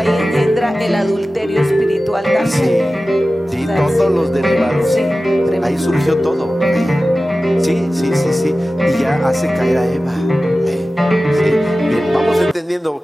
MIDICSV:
0, 0, Header, 1, 7, 480
1, 0, Start_track
1, 0, Tempo, 545455
1, 56, Time_signature, 4, 2, 24, 8
1, 11011, End_track
2, 0, Start_track
2, 0, Title_t, "Vibraphone"
2, 0, Program_c, 0, 11
2, 56, Note_on_c, 0, 74, 78
2, 212, Note_off_c, 0, 74, 0
2, 292, Note_on_c, 0, 69, 64
2, 451, Note_off_c, 0, 69, 0
2, 536, Note_on_c, 0, 75, 66
2, 692, Note_off_c, 0, 75, 0
2, 776, Note_on_c, 0, 74, 87
2, 932, Note_off_c, 0, 74, 0
2, 1250, Note_on_c, 0, 67, 62
2, 1410, Note_off_c, 0, 67, 0
2, 1485, Note_on_c, 0, 69, 79
2, 1648, Note_off_c, 0, 69, 0
2, 1729, Note_on_c, 0, 72, 70
2, 1889, Note_off_c, 0, 72, 0
2, 1970, Note_on_c, 0, 74, 76
2, 2130, Note_off_c, 0, 74, 0
2, 2214, Note_on_c, 0, 70, 72
2, 2371, Note_off_c, 0, 70, 0
2, 2454, Note_on_c, 0, 75, 66
2, 2611, Note_off_c, 0, 75, 0
2, 2698, Note_on_c, 0, 74, 79
2, 2853, Note_off_c, 0, 74, 0
2, 3179, Note_on_c, 0, 67, 64
2, 3333, Note_off_c, 0, 67, 0
2, 3422, Note_on_c, 0, 70, 73
2, 3574, Note_off_c, 0, 70, 0
2, 3662, Note_on_c, 0, 72, 60
2, 3814, Note_off_c, 0, 72, 0
2, 3898, Note_on_c, 0, 74, 76
2, 4053, Note_off_c, 0, 74, 0
2, 4147, Note_on_c, 0, 70, 66
2, 4296, Note_off_c, 0, 70, 0
2, 4378, Note_on_c, 0, 75, 60
2, 4533, Note_off_c, 0, 75, 0
2, 4617, Note_on_c, 0, 74, 84
2, 4772, Note_off_c, 0, 74, 0
2, 5092, Note_on_c, 0, 67, 61
2, 5251, Note_off_c, 0, 67, 0
2, 5332, Note_on_c, 0, 70, 71
2, 5491, Note_off_c, 0, 70, 0
2, 5575, Note_on_c, 0, 72, 61
2, 5732, Note_off_c, 0, 72, 0
2, 5818, Note_on_c, 0, 74, 75
2, 5973, Note_off_c, 0, 74, 0
2, 6056, Note_on_c, 0, 70, 62
2, 6212, Note_off_c, 0, 70, 0
2, 6297, Note_on_c, 0, 75, 57
2, 6452, Note_off_c, 0, 75, 0
2, 6532, Note_on_c, 0, 74, 69
2, 6690, Note_off_c, 0, 74, 0
2, 7016, Note_on_c, 0, 67, 53
2, 7172, Note_off_c, 0, 67, 0
2, 7251, Note_on_c, 0, 70, 61
2, 7410, Note_off_c, 0, 70, 0
2, 7488, Note_on_c, 0, 72, 51
2, 7649, Note_off_c, 0, 72, 0
2, 7726, Note_on_c, 0, 74, 57
2, 7889, Note_off_c, 0, 74, 0
2, 7970, Note_on_c, 0, 70, 51
2, 8130, Note_off_c, 0, 70, 0
2, 8206, Note_on_c, 0, 75, 49
2, 8369, Note_off_c, 0, 75, 0
2, 8454, Note_on_c, 0, 74, 62
2, 8611, Note_off_c, 0, 74, 0
2, 8931, Note_on_c, 0, 67, 46
2, 9090, Note_off_c, 0, 67, 0
2, 9175, Note_on_c, 0, 70, 56
2, 9331, Note_off_c, 0, 70, 0
2, 9416, Note_on_c, 0, 72, 47
2, 9572, Note_off_c, 0, 72, 0
2, 9660, Note_on_c, 0, 74, 77
2, 9813, Note_off_c, 0, 74, 0
2, 9901, Note_on_c, 0, 69, 63
2, 10054, Note_off_c, 0, 69, 0
2, 10136, Note_on_c, 0, 75, 67
2, 10292, Note_off_c, 0, 75, 0
2, 10375, Note_on_c, 0, 74, 82
2, 10532, Note_off_c, 0, 74, 0
2, 10617, Note_on_c, 0, 77, 66
2, 10772, Note_off_c, 0, 77, 0
2, 10854, Note_on_c, 0, 67, 64
2, 11011, Note_off_c, 0, 67, 0
2, 11011, End_track
3, 0, Start_track
3, 0, Title_t, "Alto flute"
3, 0, Program_c, 1, 73
3, 9659, Note_on_c, 1, 69, 67
3, 11011, Note_off_c, 1, 69, 0
3, 11011, End_track
4, 0, Start_track
4, 0, Title_t, "Marimba"
4, 0, Program_c, 2, 12
4, 50, Note_on_c, 2, 69, 78
4, 171, Note_on_c, 2, 63, 64
4, 210, Note_off_c, 2, 69, 0
4, 291, Note_on_c, 2, 67, 63
4, 330, Note_off_c, 2, 63, 0
4, 414, Note_on_c, 2, 69, 83
4, 450, Note_off_c, 2, 67, 0
4, 571, Note_off_c, 2, 69, 0
4, 773, Note_on_c, 2, 65, 81
4, 899, Note_on_c, 2, 67, 66
4, 931, Note_off_c, 2, 65, 0
4, 1053, Note_off_c, 2, 67, 0
4, 1257, Note_on_c, 2, 63, 64
4, 1412, Note_off_c, 2, 63, 0
4, 1498, Note_on_c, 2, 67, 84
4, 1620, Note_on_c, 2, 65, 61
4, 1653, Note_off_c, 2, 67, 0
4, 1773, Note_off_c, 2, 65, 0
4, 1979, Note_on_c, 2, 72, 81
4, 2102, Note_on_c, 2, 63, 63
4, 2133, Note_off_c, 2, 72, 0
4, 2223, Note_on_c, 2, 70, 67
4, 2254, Note_off_c, 2, 63, 0
4, 2342, Note_on_c, 2, 72, 81
4, 2374, Note_off_c, 2, 70, 0
4, 2494, Note_off_c, 2, 72, 0
4, 2702, Note_on_c, 2, 67, 81
4, 2823, Note_on_c, 2, 70, 64
4, 2854, Note_off_c, 2, 67, 0
4, 2974, Note_off_c, 2, 70, 0
4, 3182, Note_on_c, 2, 63, 59
4, 3334, Note_off_c, 2, 63, 0
4, 3419, Note_on_c, 2, 70, 80
4, 3540, Note_on_c, 2, 67, 62
4, 3573, Note_off_c, 2, 70, 0
4, 3693, Note_off_c, 2, 67, 0
4, 3900, Note_on_c, 2, 72, 77
4, 4020, Note_on_c, 2, 63, 62
4, 4053, Note_off_c, 2, 72, 0
4, 4142, Note_on_c, 2, 70, 61
4, 4173, Note_off_c, 2, 63, 0
4, 4260, Note_on_c, 2, 72, 78
4, 4294, Note_off_c, 2, 70, 0
4, 4413, Note_off_c, 2, 72, 0
4, 4617, Note_on_c, 2, 67, 80
4, 4736, Note_on_c, 2, 70, 61
4, 4772, Note_off_c, 2, 67, 0
4, 4892, Note_off_c, 2, 70, 0
4, 5092, Note_on_c, 2, 63, 63
4, 5250, Note_off_c, 2, 63, 0
4, 5334, Note_on_c, 2, 70, 76
4, 5451, Note_on_c, 2, 67, 56
4, 5491, Note_off_c, 2, 70, 0
4, 5610, Note_off_c, 2, 67, 0
4, 5812, Note_on_c, 2, 72, 72
4, 5933, Note_on_c, 2, 63, 58
4, 5971, Note_off_c, 2, 72, 0
4, 6054, Note_on_c, 2, 70, 54
4, 6091, Note_off_c, 2, 63, 0
4, 6171, Note_on_c, 2, 72, 70
4, 6211, Note_off_c, 2, 70, 0
4, 6330, Note_off_c, 2, 72, 0
4, 6537, Note_on_c, 2, 67, 65
4, 6655, Note_on_c, 2, 70, 56
4, 6692, Note_off_c, 2, 67, 0
4, 6812, Note_off_c, 2, 70, 0
4, 7015, Note_on_c, 2, 63, 50
4, 7134, Note_on_c, 2, 72, 52
4, 7171, Note_off_c, 2, 63, 0
4, 7253, Note_on_c, 2, 70, 63
4, 7291, Note_off_c, 2, 72, 0
4, 7379, Note_on_c, 2, 67, 51
4, 7411, Note_off_c, 2, 70, 0
4, 7533, Note_off_c, 2, 67, 0
4, 7730, Note_on_c, 2, 72, 61
4, 7853, Note_on_c, 2, 63, 47
4, 7890, Note_off_c, 2, 72, 0
4, 7976, Note_on_c, 2, 70, 50
4, 8011, Note_off_c, 2, 63, 0
4, 8094, Note_on_c, 2, 72, 61
4, 8132, Note_off_c, 2, 70, 0
4, 8251, Note_off_c, 2, 72, 0
4, 8453, Note_on_c, 2, 67, 60
4, 8576, Note_on_c, 2, 70, 48
4, 8611, Note_off_c, 2, 67, 0
4, 8732, Note_off_c, 2, 70, 0
4, 8940, Note_on_c, 2, 63, 47
4, 9061, Note_on_c, 2, 72, 46
4, 9093, Note_off_c, 2, 63, 0
4, 9181, Note_on_c, 2, 70, 61
4, 9214, Note_off_c, 2, 72, 0
4, 9294, Note_on_c, 2, 67, 45
4, 9334, Note_off_c, 2, 70, 0
4, 9451, Note_off_c, 2, 67, 0
4, 9775, Note_on_c, 2, 69, 78
4, 9898, Note_on_c, 2, 63, 62
4, 9932, Note_off_c, 2, 69, 0
4, 10014, Note_on_c, 2, 67, 65
4, 10052, Note_off_c, 2, 63, 0
4, 10138, Note_on_c, 2, 69, 78
4, 10171, Note_off_c, 2, 67, 0
4, 10293, Note_off_c, 2, 69, 0
4, 10378, Note_on_c, 2, 62, 64
4, 10496, Note_on_c, 2, 65, 80
4, 10533, Note_off_c, 2, 62, 0
4, 10620, Note_on_c, 2, 67, 65
4, 10652, Note_off_c, 2, 65, 0
4, 10738, Note_on_c, 2, 63, 63
4, 10773, Note_off_c, 2, 67, 0
4, 10860, Note_on_c, 2, 69, 81
4, 10893, Note_off_c, 2, 63, 0
4, 10977, Note_on_c, 2, 63, 63
4, 11011, Note_off_c, 2, 63, 0
4, 11011, Note_off_c, 2, 69, 0
4, 11011, End_track
5, 0, Start_track
5, 0, Title_t, "String section"
5, 0, Program_c, 3, 48
5, 9655, Note_on_c, 3, 63, 67
5, 9658, Note_on_c, 3, 69, 62
5, 11011, Note_off_c, 3, 63, 0
5, 11011, Note_off_c, 3, 69, 0
5, 11011, End_track
6, 0, Start_track
6, 0, Title_t, "Cello"
6, 0, Program_c, 4, 42
6, 50, Note_on_c, 4, 53, 81
6, 142, Note_off_c, 4, 53, 0
6, 168, Note_on_c, 4, 55, 66
6, 261, Note_off_c, 4, 55, 0
6, 294, Note_on_c, 4, 50, 63
6, 384, Note_off_c, 4, 50, 0
6, 527, Note_on_c, 4, 57, 66
6, 620, Note_off_c, 4, 57, 0
6, 652, Note_on_c, 4, 53, 63
6, 743, Note_off_c, 4, 53, 0
6, 771, Note_on_c, 4, 57, 79
6, 863, Note_off_c, 4, 57, 0
6, 1374, Note_on_c, 4, 50, 68
6, 1464, Note_off_c, 4, 50, 0
6, 1975, Note_on_c, 4, 55, 82
6, 2066, Note_off_c, 4, 55, 0
6, 2097, Note_on_c, 4, 58, 67
6, 2187, Note_off_c, 4, 58, 0
6, 2216, Note_on_c, 4, 50, 62
6, 2306, Note_off_c, 4, 50, 0
6, 2460, Note_on_c, 4, 60, 64
6, 2548, Note_off_c, 4, 60, 0
6, 2581, Note_on_c, 4, 55, 63
6, 2669, Note_off_c, 4, 55, 0
6, 2705, Note_on_c, 4, 60, 78
6, 2791, Note_off_c, 4, 60, 0
6, 3304, Note_on_c, 4, 50, 63
6, 3391, Note_off_c, 4, 50, 0
6, 3903, Note_on_c, 4, 55, 83
6, 3990, Note_off_c, 4, 55, 0
6, 4018, Note_on_c, 4, 58, 61
6, 4107, Note_off_c, 4, 58, 0
6, 4134, Note_on_c, 4, 50, 60
6, 4224, Note_off_c, 4, 50, 0
6, 4375, Note_on_c, 4, 60, 57
6, 4465, Note_off_c, 4, 60, 0
6, 4491, Note_on_c, 4, 55, 60
6, 4583, Note_off_c, 4, 55, 0
6, 4612, Note_on_c, 4, 60, 77
6, 4703, Note_off_c, 4, 60, 0
6, 5216, Note_on_c, 4, 50, 58
6, 5306, Note_off_c, 4, 50, 0
6, 5821, Note_on_c, 4, 55, 70
6, 5909, Note_off_c, 4, 55, 0
6, 5940, Note_on_c, 4, 58, 57
6, 6028, Note_off_c, 4, 58, 0
6, 6057, Note_on_c, 4, 50, 53
6, 6146, Note_off_c, 4, 50, 0
6, 6299, Note_on_c, 4, 60, 55
6, 6388, Note_off_c, 4, 60, 0
6, 6416, Note_on_c, 4, 55, 55
6, 6506, Note_off_c, 4, 55, 0
6, 6537, Note_on_c, 4, 60, 70
6, 6626, Note_off_c, 4, 60, 0
6, 7142, Note_on_c, 4, 50, 52
6, 7229, Note_off_c, 4, 50, 0
6, 7262, Note_on_c, 4, 48, 58
6, 7350, Note_off_c, 4, 48, 0
6, 7743, Note_on_c, 4, 55, 63
6, 7830, Note_off_c, 4, 55, 0
6, 7862, Note_on_c, 4, 58, 49
6, 7950, Note_off_c, 4, 58, 0
6, 7982, Note_on_c, 4, 50, 45
6, 8070, Note_off_c, 4, 50, 0
6, 8218, Note_on_c, 4, 60, 48
6, 8307, Note_off_c, 4, 60, 0
6, 8343, Note_on_c, 4, 55, 49
6, 8430, Note_off_c, 4, 55, 0
6, 8458, Note_on_c, 4, 60, 58
6, 8547, Note_off_c, 4, 60, 0
6, 9059, Note_on_c, 4, 50, 47
6, 9148, Note_off_c, 4, 50, 0
6, 9175, Note_on_c, 4, 48, 57
6, 9266, Note_off_c, 4, 48, 0
6, 9657, Note_on_c, 4, 53, 77
6, 9746, Note_off_c, 4, 53, 0
6, 9773, Note_on_c, 4, 55, 62
6, 9864, Note_off_c, 4, 55, 0
6, 9895, Note_on_c, 4, 50, 62
6, 9985, Note_off_c, 4, 50, 0
6, 10015, Note_on_c, 4, 51, 79
6, 10105, Note_off_c, 4, 51, 0
6, 10133, Note_on_c, 4, 57, 62
6, 10224, Note_off_c, 4, 57, 0
6, 10252, Note_on_c, 4, 53, 61
6, 10343, Note_off_c, 4, 53, 0
6, 10369, Note_on_c, 4, 57, 73
6, 10462, Note_off_c, 4, 57, 0
6, 10492, Note_on_c, 4, 53, 62
6, 10583, Note_off_c, 4, 53, 0
6, 10973, Note_on_c, 4, 50, 63
6, 11011, Note_off_c, 4, 50, 0
6, 11011, End_track
7, 0, Start_track
7, 0, Title_t, "Double bass section"
7, 0, Program_c, 5, 48
7, 0, Note_on_c, 5, 41, 56
7, 1844, Note_off_c, 5, 41, 0
7, 1973, Note_on_c, 5, 41, 72
7, 9523, Note_off_c, 5, 41, 0
7, 9654, Note_on_c, 5, 41, 67
7, 11011, Note_off_c, 5, 41, 0
7, 11011, End_track
0, 0, End_of_file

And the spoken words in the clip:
ahí engendra el adulterio espiritual también. Sí, sí, O sea, todos sí, los derivados. sí, tremendo. Ahí surgió todo, ahí. Sí, sí, sí, sí. Y ya hace caer a Eva. Ahí. Sí. Bien, vamos entendiendo,